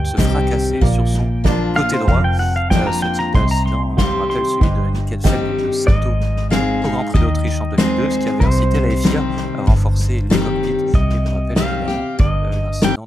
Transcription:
Already playing: G2 G5
0.17 C2 D#3 G3 C4 G4 C5 D#5, kick, snare, hi-hat pedal
0.50 snare
0.81 A#1 A#2 F4 A#4 D5, kick, snare
1.14 snare
1.44 F3 A#3 D4 F4 A#4 D5, kick, snare, hi-hat pedal
1.76 D4 F4 F5, snare
1.92 C5, snare
2.07 F1 F2 F4 A#4 F5, kick, snare
2.24 G5
2.39 F#5, snare
2.56 F5
2.70 F3 A#3 D4 F4 A#4 D5 G5, kick, snare, hi-hat pedal
2.75 F4
2.87 A#5
3.02 G5, snare
3.19 A#5, snare
3.34 C2 C3 G4 C5 D#5 C6, kick, snare
3.51 A#5
3.66 C6, snare
3.97 D#3 G3 C4 G4 C5 F5 C6, kick, snare, hi-hat pedal
4.01 G4
4.30 C6, snare
4.60 G1 G2 G4 C5 D#5, kick, snare
4.94 snare
5.24 D#3 G3 C4 G4 C5 D#5, kick, snare, hi-hat pedal
5.57 snare
5.87 G#1 G#2 D#5, kick, snare
6.20 snare
6.36 snare
6.50 G#3 C4 D#4 G#4 F5, snare, hi-hat pedal
6.82 D#4 G#4, snare
7.14 D#2 D#3 D#5, kick, snare
7.46 snare
7.78 G#3 C4 D#4 G#4 C5, snare, hi-hat pedal
8.10 snare
8.26 snare
8.40 C2 C3 C5, kick, snare
8.57 snare
8.73 snare
8.89 snare
9.03 D#3 G3 C4 G4, snare, hi-hat pedal
9.37 snare
9.67 G1 G2, kick, snare
10.00 snare
10.30 D#3 G3 C4 G4, snare, hi-hat pedal
10.63 snare
10.94 C2 C3 D#5, kick, snare
11.10 snare
11.25 snare
11.56 D#3 G3 C4 G4 F5, snare, hi-hat pedal
11.88 C4 G4, snare
12.19 G1 G2 D#5, kick, snare
12.51 snare
12.82 D#3 G3 C4 G4 G5, snare, hi-hat pedal

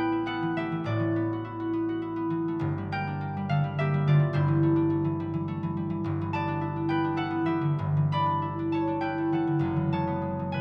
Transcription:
Already playing: A1 A2 E3 A3 B3 E4 A4 B4 C5 E5 A5
0.00 G5
0.12 E4
0.26 B3 A4 F#5
0.43 E3
0.57 A3 G4 E5
0.72 E3
0.84 A1 A2 F#4 D5
1.00 E3
1.16 B3
1.33 F#4
1.45 E4
1.60 F#4
1.73 B3
1.89 F#4
2.02 E4
2.16 B3
2.30 E3
2.48 A3
2.59 G1 G2
2.78 G3
2.92 A#3 A#4 G5
3.07 D4
3.21 A#3
3.37 G3
3.49 D3 A4 F5
3.64 G3
3.79 A#3 G4 E5
3.94 G3
4.07 D3 F4 D5
4.19 G3
4.33 G1 G2 E4 C5
4.48 E3
4.63 A3
4.76 D4
4.90 A3
5.04 E3
5.20 G3
5.34 E3
5.48 A3
5.63 E3
5.77 G3
5.90 E3
6.04 G1 G2
6.21 E3
6.33 B3 D5 A5
6.48 D4
6.61 E4
6.76 D4
6.89 B3 B4 G5
7.04 D4
7.17 E4 A4 F#5
7.31 B3
7.45 E3 G4 E5
7.61 D3
7.79 G1 G2
7.97 E3
8.12 A3 D5 B5
8.26 D4
8.42 E4
8.59 D4
8.72 A3 C#5 A5
8.87 D4
9.01 E4 B4 G5
9.18 A3
9.32 E3 A4 F#5
9.47 D3
9.59 F#1 F#2
9.76 E3
9.93 G#3 C#5 A5
10.07 B3
10.22 G#3
10.39 E3
10.52 C#3 B4 G#5

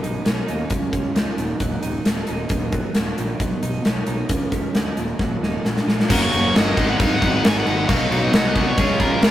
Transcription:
Already playing: B2
0.03 B1 D#4, closed hi-hat
0.25 B1 C#4, snare, closed hi-hat
0.47 D#2 D#4, closed hi-hat
0.69 C#2 C#3, kick, closed hi-hat
0.92 C#2 C#4, kick, closed hi-hat
1.15 C#2 D#4, snare, closed hi-hat
1.38 D#1 D#2, closed hi-hat
1.60 D#1 F#3, kick, closed hi-hat
1.82 D#1 D#4, closed hi-hat
2.05 D#1 A#3, snare, closed hi-hat
2.27 D#1 D#4, closed hi-hat
2.49 D#1 D#2, kick, closed hi-hat
2.72 F#3, kick, closed hi-hat
2.95 D#1 A#3, snare, closed hi-hat
3.18 A#1 D#3, closed hi-hat
3.40 B1 B2, kick, closed hi-hat
3.63 B1 D#4, closed hi-hat
3.85 B1 C#4, snare, closed hi-hat
4.07 B1 D#4, closed hi-hat
4.29 C#2 C#3, kick, closed hi-hat
4.52 C#2 C#4, kick, closed hi-hat
4.74 D2 D#4, snare, closed hi-hat
4.97 D#1 D#2, closed hi-hat
5.19 D#1 F#3, kick, snare
5.41 D#1 D#4, snare
5.65 A#1 A#2, snare
5.77 snare
5.87 A#1 F4, snare
6.00 snare
6.09 F#1 F#2 C#3 F#3 A#3 C#4 F#4 A#4, kick, crash
6.22 C#5
6.31 F#1 F#3 A#3 C#4 F#4, crash
6.54 G1 F#3 A#3 C#4 F#4 D#5, snare, crash
6.76 G#1 G#2 D#3 G#3 B3 D#4, kick, crash
6.91 F#5
7.00 G#1 D#3 G#3 B3 D#4 F5, kick, crash
7.14 F#5
7.22 G#1 G#3 B3 D#4, kick, crash
7.44 G#1 G#2 D#3 G#3 B3 D#4 G#5, snare, crash
7.56 F#5
7.66 G#1 G#3 B3 D#4, crash
7.88 B1 B2 F#3 B3 D#4 F#4 F5, kick, crash
8.11 B1 B3 D#4 F#4, crash
8.24 D#5
8.33 C2 F#3 B3 D#4 F#4, snare, crash
8.48 D#5
8.55 B2 F#3 B3 D#4 F#4, kick, crash
8.68 C#5
8.78 C#2 C#3 G#3 C#4 F4 G#4, kick, crash
8.99 C#2 C#4 F4 G#4 A#4, kick, crash
9.21 C#2 C#3 G#3 C#4 F4 G#4, snare, crash

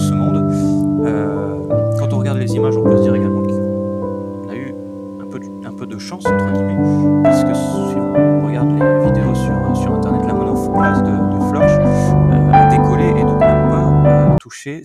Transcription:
Already playing: G2 D3 E5
0.27 G3
0.62 D4
0.98 A4
1.35 B4
1.70 A2 D5
2.12 G3
2.49 E4 B4
2.57 A4
2.83 G2 G3 D4 E4 G4 C5
4.02 B4
6.25 G2 B4
6.52 D4
6.77 D3
7.03 D4
7.25 C4 E5
7.50 D4
7.73 G3
7.94 D4
8.15 D3 D5
8.39 D4
8.61 D3
8.81 D4 C5
9.04 C2
9.26 B3
9.48 G2
9.68 B3
9.89 A3
10.11 B3
10.31 G3
10.52 B3
10.74 G2 G5 B5
10.80 E6 G6
10.96 B3
11.18 G2
11.41 B3
11.60 G1 D5
11.85 B3
12.07 D2
12.31 B3
12.53 A3 G5
12.77 B3
13.00 A3
13.22 B3
13.41 D2 E5
13.64 B3
13.86 D2
14.05 B3 D5
14.27 B1

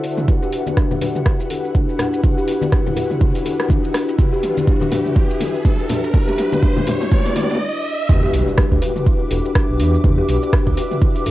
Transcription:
Already playing: D3 D4 E4 F#4 A4 C5 E5 F#5
0.04 D5, open hi-hat, shaker
0.18 mid tom, shaker
0.28 D4 E4 F#4 G4 B4 F#5, kick, mid tom, riser, shaker
0.42 G4, shaker
0.53 open hi-hat, shaker
0.67 D5, high conga, shaker
0.77 D4, kick, cross-stick, mid tom, shaker
0.91 B4, high conga, low conga, shaker
1.01 D4 F#4 G4 B4, open hi-hat, high conga, low conga, shaker
1.15 mid tom, shaker
1.26 E4, kick, cross-stick, mid tom, shaker
1.40 E4, shaker
1.50 A4, open hi-hat, high conga, shaker
1.65 shaker
1.75 D4, kick, mid tom, shaker
1.89 shaker
1.99 D4, cross-stick, open hi-hat, low conga, shaker
2.13 shaker
2.24 D4 E4 F#4 G4 B4, kick, mid tom, shaker
2.38 G4, shaker
2.48 open hi-hat, shaker
2.62 D5, high conga, shaker
2.72 D4, kick, cross-stick, mid tom, shaker
2.86 B4, high conga, low conga, shaker
2.96 D4 F#4 G4 B4, open hi-hat, low conga, shaker
3.11 mid tom, shaker
3.21 E4, kick, mid tom, high conga, shaker
3.35 E4, open hi-hat, shaker
3.45 A4, open hi-hat, high conga, shaker
3.60 cross-stick, shaker
3.69 D4, kick, mid tom, high conga, shaker
3.84 shaker
3.94 D4, cross-stick, open hi-hat, shaker
4.09 shaker
4.18 D4 E4 F#4 G4 B4 E5, kick, mid tom, shaker
4.32 G4, shaker
4.43 open hi-hat, mid tom, shaker
4.57 D5, high conga, shaker
4.67 D4, kick, mid tom, shaker
4.81 B4, high conga, low conga, shaker
4.91 D4 F#4 G4 B4, open hi-hat, mid tom, high conga, low conga, shaker
5.06 mid tom, shaker
5.16 E4, kick, mid tom, shaker
5.30 E4, shaker
5.40 A4, open hi-hat, mid tom, high conga, shaker
5.55 shaker
5.65 D4, kick, mid tom, shaker
5.79 shaker
5.89 D4, open hi-hat, mid tom, low conga, shaker
6.04 shaker
6.14 D4 E4 F#4 G4 B4, kick, mid tom, shaker
6.28 G4, mid tom, shaker
6.38 open hi-hat, mid tom, shaker
6.52 D5, mid tom, high conga, shaker
6.62 D4, kick, mid tom, shaker
6.76 B4, mid tom, high conga, low conga, shaker
6.87 D4 F#4 G4 B4, open hi-hat, mid tom, low conga, shaker
7.01 mid tom, shaker
7.11 E4, kick, mid tom, high conga, shaker
7.18 mid tom
7.25 E4, open hi-hat, mid tom, shaker
7.31 mid tom
7.36 E4, open hi-hat, mid tom, high conga, shaker
7.43 mid tom
7.50 mid tom, shaker
7.55 mid tom
8.09 E2 D4 E4 F#4 G4 B4 E5 D6, kick, mid tom, impact, shaker
8.23 G4
8.33 B1, open hi-hat, shaker
8.47 D5, shaker
8.58 D4, kick, cross-stick, shaker
8.72 D2 B4, kick
8.82 D4 F#4 G4 B4, open hi-hat, shaker
8.96 mid tom, shaker
9.06 E4, kick, shaker
9.20 E4
9.31 E1 A4, open hi-hat, shaker
9.45 shaker
9.55 D4, kick, cross-stick, shaker
9.69 B1
9.80 E2 D4, open hi-hat, shaker
9.94 shaker
10.04 E2 D4 E4 F#4 G4 B4, kick, mid tom, shaker
10.18 G4
10.29 B1, open hi-hat, shaker
10.42 D5, shaker
10.53 D4, kick, cross-stick, shaker
10.67 D2 B4, kick
10.77 D4 F#4 G4 B4, open hi-hat, shaker
10.91 mid tom, shaker
11.02 E4, kick, mid tom, shaker
11.16 E4, open hi-hat
11.26 E1 A4, open hi-hat, shaker

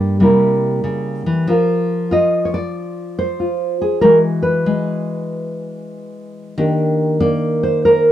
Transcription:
Already playing: G2 G3 A#3 F4 A#4
0.20 C3 G3 A#3 E4 A#4
0.84 C#3
1.26 E3
1.47 F3 F4 A#4 F5
2.11 F4 D#5
2.45 C#5
2.54 D5
3.19 C5
3.40 F4
3.82 G#4
4.01 E3 G#3 F#4 A#4
4.43 B4
4.66 G#3
6.58 D#3 A#3 D4 G4
7.20 A#3 D5
7.63 C5
7.85 A#4

